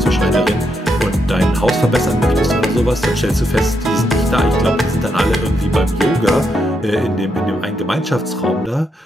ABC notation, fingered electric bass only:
X:1
M:4/4
L:1/16
Q:1/4=111
K:Bmix
V:1 name="Fingered electric bass" clef=bass
F,,,3 E,,,2 z G,,,2 F,,,3 z3 E,,,2 | F,,,3 A,,,2 z G,,,2 F,,,3 z3 F,,,2 | F,,,3 E,,,2 z F,,,2 F,,,3 z3 E,,,2 | z16 |]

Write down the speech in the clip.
zur Schreinerin und dein Haus verbessern möchtest oder sowas, dann stellst du fest, die sind nicht da. Ich glaube, die sind dann alle irgendwie beim Yoga äh, in dem in dem einen Gemeinschaftsraum da.